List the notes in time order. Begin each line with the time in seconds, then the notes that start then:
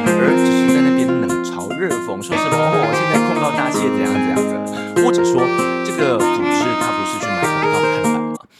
Already playing: G#2 G#3 A#3 D#4 F5 G#5
0.05 F3 G#3 C5, shaker
0.24 C4 A#4
0.38 shaker
0.48 shaker
0.68 C4, shaker
0.99 shaker
1.08 F4
1.29 F4, shaker
1.60 shaker
1.70 F5, shaker
1.90 F4, shaker
2.01 shaker
2.22 shaker
2.32 D#4 D5
2.52 D#3 A#4, shaker
2.63 shaker
2.73 G#4, shaker
2.83 F4
2.92 G4 C5, shaker
3.13 A#3 F4, shaker
3.35 D#4, shaker
3.44 shaker
3.54 D4 D#4, shaker
3.65 shaker
3.74 G#2 C4, shaker
4.05 shaker
4.15 G#5
4.36 G#3, shaker
4.67 shaker
4.77 F5, shaker
4.87 shaker
4.96 F3 C5, shaker
5.18 A#4
5.38 G4 D5, shaker
5.58 C4, shaker
5.90 shaker
5.99 F4
6.20 D#4 F4, shaker
6.42 D4
6.51 shaker
6.61 D#4 F5, shaker
6.81 F4, shaker
7.13 shaker
7.23 F4 D5
7.42 D#3 G4 A#4, shaker
7.63 G#4 A#4
7.74 shaker
7.83 C5, shaker
8.04 A#3, shaker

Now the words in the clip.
而只是在那边冷嘲热讽，说什么哦，现在控告大企业怎样怎样的，或者说这个组织他不是去买广告看板吗？